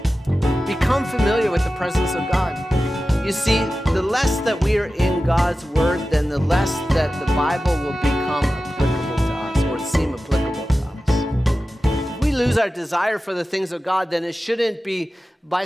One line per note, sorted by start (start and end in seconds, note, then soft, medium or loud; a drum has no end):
0.05 kick loud
0.05 closed hi-hat medium
0.28 0.36 F#1 medium
0.28 0.35 F#2 medium
0.28 0.34 C#3 medium
0.42 0.51 E1 medium
0.42 0.52 F#3 medium
0.42 0.53 A3 medium
0.42 0.62 C#4 loud
0.42 0.56 C#4 medium
0.42 0.53 C#4 medium
0.42 0.84 E4 loud
0.42 0.62 F#4 medium
0.42 0.57 F#4 medium
0.42 0.63 A4 loud
0.42 0.57 A4 medium
0.42 kick loud
0.42 closed hi-hat medium
0.66 0.74 C#4 medium
0.66 0.73 F#4 medium
0.66 0.73 A4 medium
0.66 closed hi-hat medium
0.81 0.90 F#1 loud
0.81 1.58 F#4 loud
0.81 kick loud
0.81 cross-stick loud
0.81 closed hi-hat medium
1.03 1.10 F#2 medium
1.03 1.10 C#3 medium
1.03 closed hi-hat soft
1.18 1.29 F#3 medium
1.18 1.29 A3 medium
1.18 1.32 C#4 medium
1.18 1.38 C#4 loud
1.18 1.29 C#4 medium
1.18 1.38 F#4 medium
1.18 1.32 F#4 medium
1.18 1.39 A4 loud
1.18 1.33 A4 medium
1.18 kick loud
1.18 closed hi-hat medium
1.41 1.48 F#2 medium
1.41 1.48 C#3 medium
1.41 closed hi-hat medium
1.57 2.75 F#4 loud
1.57 kick loud
1.57 closed hi-hat loud
1.80 1.87 F#2 medium
1.80 1.87 C#3 medium
1.95 2.05 F#3 medium
1.95 2.05 A3 medium
1.95 2.14 C#4 loud
1.95 2.08 C#4 medium
1.95 2.05 C#4 medium
1.95 2.15 F#4 medium
1.95 2.09 F#4 medium
1.95 2.15 A4 loud
1.95 2.09 A4 loud
1.95 kick medium
1.95 closed hi-hat medium
2.18 2.25 F#2 medium
2.18 2.25 C#3 medium
2.18 2.25 C#4 medium
2.18 2.25 F#4 medium
2.18 2.25 A4 medium
2.33 2.41 G#1 medium
2.33 kick loud
2.33 cross-stick loud
2.33 closed hi-hat medium
2.56 2.63 F#2 medium
2.56 2.63 C#3 medium
2.56 closed hi-hat medium
2.71 2.80 E1 loud
2.71 2.81 F#3 medium
2.71 2.81 A3 medium
2.71 2.91 C#4 medium
2.71 2.85 C#4 medium
2.71 2.81 C#4 medium
2.71 4.24 C#4 loud
2.71 2.91 F#4 medium
2.71 2.85 F#4 medium
2.71 2.91 A4 loud
2.71 2.85 A4 medium
2.71 kick medium
2.71 open hi-hat medium
2.94 3.01 F#2 medium
2.94 3.01 C#3 medium
2.94 3.02 C#4 medium
2.94 3.01 F#4 medium
2.94 3.01 A4 medium
2.94 closed hi-hat medium
3.09 3.18 A1 loud
3.09 kick loud
3.09 closed hi-hat medium
3.33 3.39 A2 medium
3.47 3.56 A1 medium
3.47 3.58 E3 medium
3.47 3.58 A3 medium
3.47 3.61 C#4 medium
3.47 3.67 C#4 medium
3.47 3.58 C#4 medium
3.47 3.61 E4 loud
3.47 3.67 E4 medium
3.47 3.67 A4 loud
3.47 3.62 A4 loud
3.47 kick loud
3.47 closed hi-hat medium
3.70 3.78 C#4 medium
3.70 3.77 E4 medium
3.70 3.77 A4 medium
3.70 closed hi-hat medium
3.86 3.94 E2 loud
3.86 kick loud
3.86 cross-stick loud
3.86 closed hi-hat medium
4.08 4.15 A2 medium
4.08 closed hi-hat medium
4.23 4.34 E3 medium
4.23 4.34 A3 medium
4.23 4.43 C#4 medium
4.23 4.37 C#4 medium
4.23 4.34 C#4 medium
4.23 4.37 E4 medium
4.23 4.43 E4 medium
4.23 4.38 A4 medium
4.23 4.44 A4 loud
4.23 kick medium
4.23 closed hi-hat medium
4.46 4.53 A2 medium
4.46 4.54 C#4 medium
4.46 4.54 E4 medium
4.46 4.53 A4 medium
4.46 closed hi-hat medium
4.62 4.70 C#2 medium
4.62 kick loud
4.62 closed hi-hat medium
4.85 4.91 A2 medium
4.99 5.08 A1 medium
4.99 5.09 E3 medium
4.99 5.09 A3 medium
4.99 5.19 C#4 medium
4.99 5.09 C#4 medium
4.99 5.13 C#4 medium
4.99 5.19 E4 medium
4.99 5.13 E4 medium
4.99 5.19 A4 loud
4.99 5.14 A4 loud
4.99 kick loud
4.99 closed hi-hat medium
5.22 5.31 B1 loud
5.22 5.29 A2 medium
5.38 5.46 A1 loud
5.38 kick loud
5.38 cross-stick loud
5.38 closed hi-hat loud
5.60 5.67 A2 medium
5.60 closed hi-hat soft
5.76 5.85 C#2 medium
5.76 5.86 E3 medium
5.76 5.86 A3 medium
5.76 5.89 C#4 medium
5.76 5.95 C#4 loud
5.76 5.86 C#4 medium
5.76 5.89 E4 medium
5.76 5.95 E4 medium
5.76 5.90 A4 loud
5.76 5.96 A4 medium
5.76 kick medium
5.76 open hi-hat medium
5.97 6.05 A2 medium
5.97 6.06 C#4 medium
5.97 6.05 E4 medium
5.97 6.05 A4 medium
5.97 closed hi-hat soft
6.13 kick loud
6.13 closed hi-hat medium
6.37 6.46 F#1 medium
6.37 6.43 F#2 medium
6.37 6.43 C#3 medium
6.51 6.60 E1 medium
6.51 6.62 F#3 medium
6.51 6.62 A3 medium
6.51 6.65 C#4 medium
6.51 6.71 C#4 medium
6.51 6.62 C#4 medium
6.51 6.92 E4 loud
6.51 6.71 F#4 medium
6.51 6.65 F#4 medium
6.51 6.72 A4 medium
6.51 6.66 A4 medium
6.51 kick loud
6.51 closed hi-hat medium
6.74 6.82 C#4 soft
6.74 6.82 F#4 medium
6.74 6.81 A4 medium
6.74 closed hi-hat medium
6.90 6.99 F#1 loud
6.90 7.64 F#4 loud
6.90 kick loud
6.90 cross-stick loud
6.90 closed hi-hat medium
7.13 7.19 F#2 medium
7.13 7.19 C#3 medium
7.13 closed hi-hat medium
7.26 7.38 F#3 medium
7.26 7.38 A3 medium
7.26 7.41 C#4 medium
7.26 7.47 C#4 medium
7.26 7.38 C#4 medium
7.26 7.41 F#4 medium
7.26 7.48 F#4 medium
7.26 7.42 A4 loud
7.26 7.48 A4 loud
7.26 kick medium
7.26 closed hi-hat medium
7.50 7.57 F#2 medium
7.50 7.57 C#3 medium
7.50 closed hi-hat medium
7.65 8.80 F#4 loud
7.65 kick loud
7.65 closed hi-hat loud
7.89 7.96 F#2 medium
7.89 7.96 C#3 medium
8.02 8.14 F#3 medium
8.02 8.14 A3 medium
8.02 8.17 C#4 medium
8.02 8.23 C#4 loud
8.02 8.14 C#4 medium
8.02 8.17 F#4 medium
8.02 8.23 F#4 medium
8.02 8.17 A4 loud
8.02 8.24 A4 loud
8.02 kick medium
8.02 cross-stick medium
8.02 closed hi-hat medium
8.25 8.34 F#2 medium
8.25 8.34 C#3 medium
8.25 8.34 C#4 medium
8.25 8.34 F#4 medium
8.25 8.33 A4 medium
8.42 8.51 G#1 medium
8.42 kick loud
8.42 cross-stick loud
8.42 closed hi-hat loud
8.65 8.72 F#2 medium
8.65 8.72 C#3 medium
8.65 closed hi-hat soft
8.77 8.89 E1 loud
8.77 8.92 C#4 medium
8.77 8.99 C#4 medium
8.77 10.32 E4 loud
8.77 8.93 F#4 medium
8.77 9.00 F#4 medium
8.77 8.93 A4 medium
8.77 9.00 A4 loud
8.77 kick loud
8.77 open hi-hat medium
8.81 8.91 F#3 medium
8.81 8.91 A3 medium
8.81 8.91 C#4 medium
9.00 9.10 F#2 medium
9.00 9.10 C#3 medium
9.00 9.10 C#4 soft
9.00 9.09 F#4 medium
9.00 9.09 A4 medium
9.00 closed hi-hat soft
9.18 9.26 A1 medium
9.18 kick loud
9.18 closed hi-hat medium
9.42 9.48 A2 medium
9.55 9.64 A1 medium
9.55 9.66 E3 medium
9.55 9.66 A3 medium
9.55 9.69 C#4 medium
9.55 9.75 C#4 medium
9.55 9.66 C#4 medium
9.55 9.75 E4 medium
9.55 9.70 E4 medium
9.55 9.70 A4 medium
9.55 9.76 A4 loud
9.55 kick medium
9.55 closed hi-hat medium
9.78 9.87 C#4 medium
9.78 9.86 E4 medium
9.78 9.86 A4 medium
9.78 closed hi-hat medium
9.94 10.03 E2 loud
9.94 kick loud
9.94 cross-stick loud
9.94 closed hi-hat medium
10.17 10.24 A2 medium
10.17 closed hi-hat medium
10.31 10.42 E3 medium
10.31 10.42 A3 medium
10.31 10.51 C#4 medium
10.31 10.46 C#4 medium
10.31 10.42 C#4 medium
10.31 10.52 E4 medium
10.31 10.46 E4 medium
10.31 10.52 A4 loud
10.31 10.46 A4 medium
10.31 kick loud
10.31 closed hi-hat medium
10.54 10.62 A2 medium
10.54 10.63 C#4 medium
10.54 10.62 E4 medium
10.54 10.62 A4 medium
10.54 closed hi-hat medium
10.70 10.79 C#2 medium
10.70 kick loud
10.70 closed hi-hat medium
10.94 11.00 A2 medium
11.08 11.17 A1 medium
11.08 11.19 E3 medium
11.08 11.19 A3 medium
11.08 11.28 C#4 medium
11.08 11.22 C#4 medium
11.08 11.19 C#4 medium
11.08 11.28 E4 medium
11.08 11.23 E4 medium
11.08 11.28 A4 loud
11.08 11.23 A4 medium
11.08 kick loud
11.08 cross-stick medium
11.08 closed hi-hat medium
11.32 11.40 B1 medium
11.32 11.39 A2 medium
11.46 11.55 A1 medium
11.46 kick loud
11.46 cross-stick loud
11.46 closed hi-hat loud
11.68 11.77 A2 medium
11.68 closed hi-hat medium
11.84 11.93 C#2 medium
11.84 11.95 E3 medium
11.84 11.95 A3 medium
11.84 12.04 C#4 medium
11.84 11.98 C#4 loud
11.84 11.95 C#4 medium
11.84 12.04 E4 medium
11.84 11.99 E4 medium
11.84 12.05 A4 loud
11.84 11.99 A4 loud
11.84 kick medium
11.84 open hi-hat medium
12.07 12.15 A2 medium
12.07 12.16 C#4 soft
12.07 12.15 E4 soft
12.07 12.15 A4 medium
12.07 closed hi-hat soft
12.22 kick loud
12.22 closed hi-hat loud
12.47 12.55 F#1 loud
12.47 12.53 F#2 medium
12.47 12.53 C#3 medium